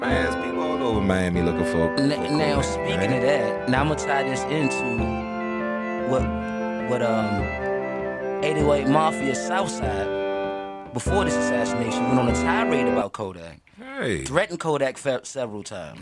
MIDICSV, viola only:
0, 0, Header, 1, 2, 480
1, 0, Start_track
1, 0, Tempo, 405405
1, 127, Time_signature, 3, 2, 24, 8
1, 15411, End_track
2, 0, Start_track
2, 0, Title_t, "Viola"
2, 0, Program_c, 0, 41
2, 0, Note_on_c, 0, 59, 95
2, 123, Note_on_c, 0, 60, 78
2, 141, Note_off_c, 0, 59, 0
2, 606, Note_off_c, 0, 60, 0
2, 613, Note_on_c, 0, 60, 72
2, 1334, Note_off_c, 0, 60, 0
2, 1592, Note_on_c, 0, 59, 72
2, 2503, Note_off_c, 0, 59, 0
2, 2550, Note_on_c, 0, 59, 65
2, 2644, Note_off_c, 0, 59, 0
2, 2791, Note_on_c, 0, 57, 63
2, 3025, Note_on_c, 0, 55, 77
2, 3043, Note_off_c, 0, 57, 0
2, 4458, Note_off_c, 0, 55, 0
2, 4465, Note_on_c, 0, 55, 78
2, 5867, Note_off_c, 0, 55, 0
2, 5903, Note_on_c, 0, 57, 80
2, 7301, Note_off_c, 0, 57, 0
2, 7329, Note_on_c, 0, 57, 78
2, 8261, Note_off_c, 0, 57, 0
2, 8281, Note_on_c, 0, 57, 74
2, 8747, Note_off_c, 0, 57, 0
2, 8757, Note_on_c, 0, 55, 76
2, 9691, Note_off_c, 0, 55, 0
2, 9701, Note_on_c, 0, 55, 70
2, 10180, Note_on_c, 0, 57, 68
2, 10197, Note_off_c, 0, 55, 0
2, 11138, Note_off_c, 0, 57, 0
2, 11145, Note_on_c, 0, 57, 64
2, 11638, Note_on_c, 0, 62, 73
2, 11655, Note_off_c, 0, 57, 0
2, 12857, Note_off_c, 0, 62, 0
2, 13094, Note_on_c, 0, 59, 89
2, 14009, Note_off_c, 0, 59, 0
2, 14049, Note_on_c, 0, 59, 82
2, 14520, Note_off_c, 0, 59, 0
2, 14528, Note_on_c, 0, 59, 98
2, 15411, Note_off_c, 0, 59, 0
2, 15411, End_track
0, 0, End_of_file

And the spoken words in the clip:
Man, there's people all over Miami looking for. For now Kodak, speaking man. of that, now I'm gonna tie this into what what um 808 Mafia Southside before this assassination went on a tirade about Kodak, hey, threatened Kodak fe- several times.